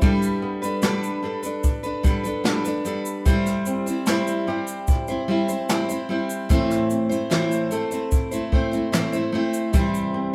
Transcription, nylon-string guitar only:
0.00 3.26 G3 medium
0.00 0.10 C4 medium
0.00 0.10 E4 medium
0.00 1.23 G4 medium
0.42 2.03 B3 medium
0.83 1.63 D4 medium
1.23 3.34 A4 medium
1.64 2.44 D4 medium
2.04 2.84 B3 medium
2.45 3.34 D4 medium
2.85 3.34 B3 medium
3.26 6.50 G3 medium
3.67 5.29 C4 medium
4.07 4.88 E4 medium
4.48 6.58 G4 medium
4.88 5.69 E4 medium
5.29 6.10 C4 medium
5.69 7.31 E4 medium
6.10 6.50 C4 medium
6.50 6.91 C4 medium
6.91 8.52 C4 medium
7.32 8.12 E4 medium
7.72 9.82 A4 medium
8.13 8.93 E4 medium
8.53 9.34 C4 medium
8.93 10.35 E4 medium
9.34 10.14 C4 medium
9.74 10.35 G3 medium
10.14 10.35 C4 medium

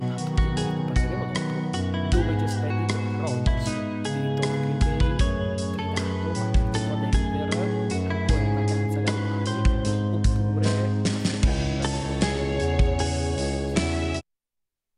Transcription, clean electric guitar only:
0.00 0.37 F#4 medium
0.38 0.57 F#4 medium
0.57 0.67 G#4 medium
0.96 1.73 F#4 medium
1.74 1.79 F#4 medium
1.94 2.13 E4 medium
2.13 2.59 G#4 medium
2.59 2.70 F#4 medium
2.70 3.43 F#4 medium
3.47 3.67 E4 medium
3.67 4.06 D#4 medium
4.05 4.78 G#4 medium
4.82 5.00 G#4 medium
5.01 5.20 B4 medium
5.21 5.78 C#5 loud
5.79 5.98 A4 medium
5.98 6.75 B4 medium
6.75 7.11 A4 medium
7.14 7.93 G#4 medium
7.91 7.96 F#4 medium
8.10 8.29 E4 medium
8.30 9.07 G#4 loud
9.08 9.47 B4 medium
9.47 11.00 C5 medium
11.85 12.20 A4 loud
12.23 12.99 G#4 medium
13.00 13.79 G#4 medium
13.76 14.21 E4 medium

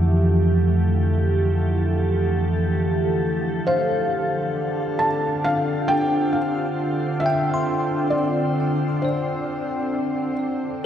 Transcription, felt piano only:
3.67 5.05 C5 medium
4.99 5.46 A5 medium
5.44 5.91 F5 medium
5.88 6.35 G5 medium
6.33 7.26 F5 medium
7.20 8.15 E5 medium
8.10 9.05 D5 medium
9.02 10.33 C5 medium

